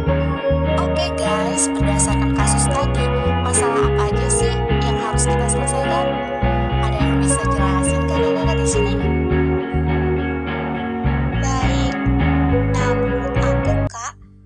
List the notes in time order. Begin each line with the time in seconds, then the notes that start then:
0.06 D#2 D#3 F#3 C#4 D#4 A#4 C#5
0.36 C#4 D#4 A#4
0.50 D#2
0.64 F#3 C#4 D#4 A#4 D#5
0.95 C#4 D#4 A#4
1.24 D#3 F#3 C#4 D#4 A#4
1.53 C#4 D#4 A#4
1.80 C#2 F#3 C#4 D#4
1.84 A#4
2.09 C2 C#4 D#4 A#4
2.38 C#2 C#3 G#3 B3 F4 G#4
2.66 B3 F4 G#4 C#5
2.82 B1
2.94 C#2 G#3 B3 F4 G#4 B4
3.24 F2 B3 F4 G#4
3.53 C#3 G#3 B3 F4 G#4
3.81 C#2 B3 F4 G#4
4.11 B1 G#3 B3 F4 G#4 A#4
4.39 B1 B3 F4 G#4
4.68 C#2 C#3 G#3 B3 F4 G#4
4.96 B3 F4 G#4
5.01 B4
5.13 C#2
5.25 G#3 B3 F4 G#4
5.54 B3 F4 G#4
5.59 C#5
5.83 C#3 G#3 B3 F4 G#4
6.12 B3 F4 G#4
6.41 B1 G#3 B3 F4 G#4
6.69 C2 B3 F4 G#4
6.98 C#2 C#3 F#3 C#4 D#4 A#4
7.28 C#4 D#4 A#4 C#5
7.43 B1
7.56 C#2 F#3 C#4 D#4 A#4
7.85 D#2 C#4 D#4 A#4
8.14 C#3 F#3 C#4 D#4 A#4
8.42 C#2 C#4 D#4 A#4
8.71 A#1 F#3 C#4 D#4 G#4 A#4
9.00 D#2 A#3 C#4 F#4
9.30 D#2 D#3 A#3 C#4 F#4
9.58 A#3 C#4 F#4
9.74 D#2
9.87 D#3 A#3 C#4 F#4
10.16 A#3 C#4 F#4
10.47 D#3 A#3 C#4 F#4
10.74 A#3 C#4 F#4
11.04 C#2 D#3 A#3 C#4 F#4
11.32 A#1 A#3 C#4 F#4
11.61 B1 B2 D#3 G#3 C#4 F#4
11.89 G#3 C#4 F#4
12.06 B1
12.19 D#2 B2 D#3 G#3 C#4 F#4
12.48 G#1 G#3 C#4 F#4 B4
12.77 D#3 G#3 C#4 F#4
13.05 B1 G#3 C#4 F#4
13.23 C#5
13.34 B1 B2 D#3 G#3 C#4 F#4
13.63 G1 G#3 C#4 F#4 D#5